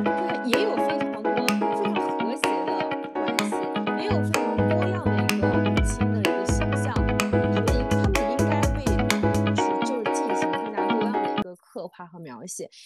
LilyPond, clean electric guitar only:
\new Staff \with { instrumentName = "Clean electric guitar" } { \time 4/4 \key cis \dorian \tempo 4 = 126 cis'16 r16 b16 r16 cis'16 r8 dis'16 cis'16 r8 b16 gis16 r8 gis16 | fis'16 r16 ais16 r16 cis'16 r8 dis'16 cis'16 r8 ais16 gis16 r8 gis16 | gis16 r16 b16 r16 cis'16 r8 dis'16 cis'16 r8 b16 gis16 r8 gis16 | e'16 r16 b16 r16 cis'16 r8 dis'16 cis'16 r8 b16 gis16 r8 gis16 |
cis'16 r16 b16 r16 cis'16 r8 dis'16 cis'16 r8 b16 gis16 r8 gis16 | fis'16 r16 ais16 r16 cis'16 r8 dis'16 cis'16 r8 ais16 gis16 r8 gis16 | }